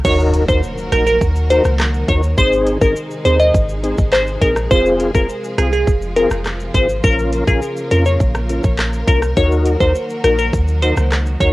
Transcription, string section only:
0.05 4.67 D#3 medium
0.05 2.35 F#3 medium
0.05 2.35 A#3 medium
0.05 2.35 F#4 medium
0.05 2.36 A#4 medium
2.38 7.00 C3 medium
2.38 7.00 G#3 medium
2.38 4.69 D#4 medium
2.38 7.00 G#4 medium
4.71 9.33 F3 medium
4.71 9.33 F4 medium
7.04 9.35 C#3 medium
7.04 11.52 A#3 medium
7.04 11.52 A#4 medium
9.37 11.52 D#3 medium
9.37 11.52 F#3 medium
9.37 11.52 F#4 medium

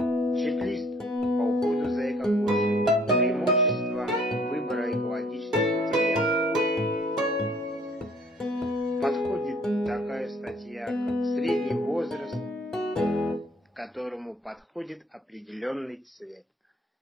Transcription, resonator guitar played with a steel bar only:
2.48 2.87 B4 medium
2.87 2.93 E5 loud
3.09 3.20 D#5 loud
3.47 4.10 D#5 loud
4.08 5.27 B4 medium
5.53 5.94 A4 medium
5.93 6.15 B4 loud
6.16 6.55 A#4 medium
6.55 7.17 B4 loud
7.18 8.98 C#5 medium

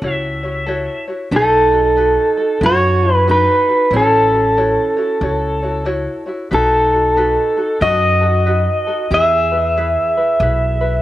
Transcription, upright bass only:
0.02 0.86 C#2 medium
1.31 2.16 B1 medium
2.61 3.46 F#2 loud
3.91 4.75 A1 medium
5.21 6.06 C#2 medium
6.51 7.36 B1 medium
7.81 8.66 F#2 loud
9.11 9.95 E2 medium
10.40 11.02 B1 loud

